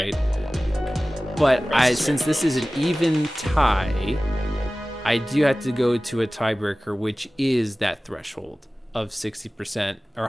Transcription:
0.12 G#1 D#3 G#3 B3 D#4 D#5, kick, snare, closed hi-hat, riser
0.33 closed hi-hat
0.54 G#1, kick, snare, closed hi-hat
0.75 F#4 F#5, closed hi-hat
0.96 kick, snare, closed hi-hat
1.16 closed hi-hat
1.37 G#1 G#4 G#5, kick, snare, closed hi-hat
1.58 D#1
1.79 kick, snare, closed hi-hat
2.00 G#1, snare, closed hi-hat
2.21 D#4 D#5, kick, snare, closed hi-hat
2.41 snare, closed hi-hat
2.62 F#1, kick, snare, closed hi-hat
2.73 snare
2.83 B3 B4, snare, closed hi-hat
2.94 snare
3.04 kick, snare, closed hi-hat
3.15 snare
3.25 snare
3.35 snare
3.46 G#1 G#3 G#4 B4 D#5, kick, crash, impact

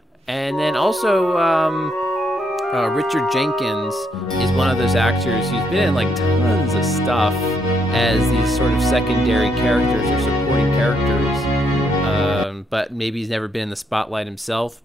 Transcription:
0.49 F#4 C#5 A#5
0.97 A#4 C#6
1.21 D#5
1.45 C#5
1.67 B4
1.92 C#5 A#5
2.15 G#5
2.38 G4 D#5 G5
2.63 F5
2.86 A#5
3.34 D#5
3.81 C#5 A#5
4.12 F#2
4.17 C#4
4.21 F#4
4.26 A#4
4.30 F#1 F#2 C#4 F#4 A#4, triangle
4.54 C#4 F#4 A#4
4.77 F#1 F#2 C#4 F#4 A#4
5.01 C#4 F#4 A#4
5.25 F#1 F#2 C#4 F#4 A#4
5.48 C#4 F#4 A#4
5.72 F#1 F#2 C#4 F#4 A#4
5.96 C#4 F#4 A#4
6.02 F#2
6.06 D#4
6.11 F#4
6.16 F#1 A#4
6.20 F#2 D#4 F#4 A#4
6.43 D#4 F#4 A#4
6.67 F#1 F#2 D#4 F#4 A#4
6.91 D#4 F#4 A#4
7.15 F#1 F#2 D#4 F#4 A#4
7.38 D#4 F#4 A#4
7.62 F#1 F#2 D#4 F#4 A#4
7.86 D#4 F#4 A#4
7.92 B2
7.97 D#4
8.01 F#4
8.05 F#4 B4
8.10 B1 B2 D#4 B4
8.34 D#4 F#4 B4
8.57 B1 B2 D#4 F#4 B4
8.81 D#4 F#4 B4
9.05 B1 B2 D#4 F#4 B4
9.29 D#4 F#4 B4
9.53 B1 B2 D#4 F#4 B4
9.77 D#4 F#4 B4
9.82 C#3
9.87 C#4
9.91 F#4
9.96 F#4 A#4
10.00 C#2 C#3 C#4
10.24 C#4 F#4 A#4
10.47 C#2 C#3 C#4 F#4 A#4
10.69 C#4 F#4 A#4
10.77 C#3
10.81 C#4
10.86 F4
10.90 G#4
10.95 C#2 C#3 C#4 F4
11.18 C#4 F4 G#4
11.42 C#2 C#3 C#4 F4 G#4
11.66 C#4 F4 G#4
11.71 F#2
11.75 C#4
11.80 F#4
11.85 A#4
11.89 F#1 F#2 C#4 F#4 A#4
12.13 C#4 F#4 A#4
12.37 F#1 F#2 C#4 F#4 A#4

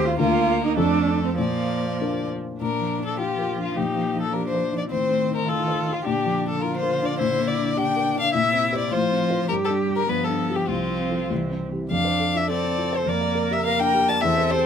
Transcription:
Already playing: D#2 A3 C4 F4 A4 C5
0.06 F4
0.18 D2 A#3 D4 F4 A#4
0.64 D#4
0.77 F2 A3 C4 D4 F4 A4
1.24 C4
1.37 A#2 F3 A#3 D5
2.01 D4 F4 A#4
2.59 A#2 F3 D4 A#4
2.80 F3
2.99 D4
3.06 A4
3.18 F4 G4
3.39 A#4
3.58 D4
3.62 F4
3.75 A#2 D#4 G4
3.97 A#3
4.16 D#4
4.21 A4
4.33 D4 G4 A#4
4.47 C5
4.54 C5
4.72 D#4
4.78 D5
4.90 A2 D#3 C4 C5
5.10 A3
5.30 D#4
5.36 A#4
5.47 F4 A4
5.68 C5
5.88 D#4
5.93 F4
6.04 A#2 D3 D4 G4
6.25 F3
6.45 D4 A4
6.61 F4 A#4
6.76 C5
6.83 A#4
7.02 D4 D5
7.19 A#2 E4 C5
7.40 A#3
7.47 D5
7.58 D4
7.77 D4 G4 G5
7.96 A#4
8.15 D4
8.20 F5
8.33 A#2 C3 E4 E5
8.53 C4
8.73 G4 C5
8.78 D5
8.91 A2 F3 F4 C5
9.10 C4
9.30 F4 C5
9.49 G2 G3 G4 A#4
9.65 A4
9.70 D4
9.89 G4
9.96 A#4
10.09 G2 F3 B3 B4
10.24 A4
10.29 D4
10.49 F4 G4
10.55 G4
10.68 C2 F3 C4 F4
10.90 C4
11.10 F4 A4
11.30 C2 E3
11.51 C4
11.72 E4 G4
11.91 F2 D4 F5
12.05 C5
12.20 A4
12.34 F4 E5
12.48 C4 A4 D5
12.64 C4
12.77 F4
12.93 C5
13.06 F2 A#3 A#4 D5
13.21 D5
13.35 A#4
13.51 G4 E5
13.65 A#3 A#4 F5
13.79 D4 G5
13.94 G4
14.08 D5 A5
14.21 E2 C4 A4 E5
14.37 C5
14.51 G4 C5

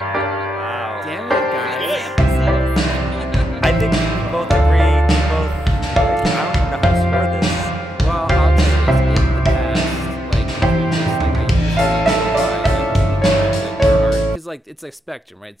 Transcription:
Already playing: G2 D4 G4 A#4 D5
0.14 D4 G4 A#4 D5
1.30 D4 G4 A#4 C5
2.18 C2 C3 E4 G4 C5 E5, kick
2.47 E4 G4 C5 D5
2.76 snare
3.34 kick
3.63 A1 E4 G4 C5 E5, kick
3.92 snare
4.50 D2 D3 F4 A4 D5 F5, kick
4.80 F4 A4 D5 F5
5.09 snare
5.67 kick
5.82 snare
5.96 A1 F4 A4 D5 F5, kick
6.25 snare
6.54 kick
6.83 F2 F4 G4 C5 F5, kick
7.13 F4 G4 C5 F5
7.42 snare
8.00 kick
8.29 D2 F4 G4 C5 F5, kick
8.58 snare
8.87 C2 C3 E4 G4 C5 E5
9.16 kick
9.46 E4 G4 C5 E5, kick
9.75 snare
10.33 kick
10.47 snare
10.62 E2 E4 G4 C5 G5, kick
10.91 snare
11.06 high tom
11.20 mid tom
11.35 floor tom
11.49 A1, kick, crash
11.77 A3 C#4 E4 A4 F5, closed hi-hat
12.06 A4 E5, snare, closed hi-hat
12.35 F4 D5, closed hi-hat
12.64 A3 C#4 E4 A4 E5, kick, closed hi-hat
12.95 G1, kick, closed hi-hat
13.22 E4 C#5, snare, closed hi-hat
13.53 closed hi-hat
13.80 A1 A3 C#4 E4 C#5, kick, closed hi-hat
14.12 closed hi-hat

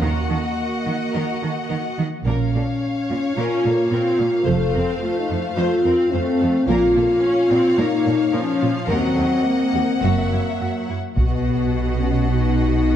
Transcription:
0.00 D#2 D#3 A#3 F#4 A#4 D#5 F#5
0.29 D#3 A4
0.86 D#3 F#4
1.13 D#3 A#4
1.43 D#3 A4
1.69 D#3 A#4
1.98 D#3 F#4
2.25 A#1 A#2 C#4 A#4 C#5 F5
2.55 A#2 A4
3.10 A#2 F4
3.35 A#2 C#4 F4 A#4
3.65 A#2 A#3 A4
3.91 A#2 C4 F4 A#4
4.18 A#2 A#3 F4
4.44 F1 F2 A3 A4 C5
4.74 F2 C4 A#4
4.99 A3 F4
5.19 D#4
5.29 F2 A4
5.38 F4
5.57 F2 A3 F4 C5
5.85 F2 C4 A#4
6.11 F2 A3 C4 C5
6.40 F2 A4
6.67 A#1 A#2 A#3 F4 A#4 C#5 F5
6.95 A#2 A4
7.22 C#4
7.50 A#2 C4 F4
7.78 A#2 A#3 D#4 A#4
8.05 A#2 A4
8.33 A#2 F3 C#4 A#4
8.60 A#2 F4
8.87 D#2 F#3 C4 A#4 D#5 F#5
9.15 D#2 A4
9.46 A#3
9.74 D#2 F#4
10.02 F#1 F#2 F#3 A#3 F#4 E5
10.31 F#2 E4
10.61 F#2 F#4
10.89 F#2 E4
11.16 B1 B2 B3 F#4 D#5 F#5, taiko
12.00 C#4
12.28 D#4

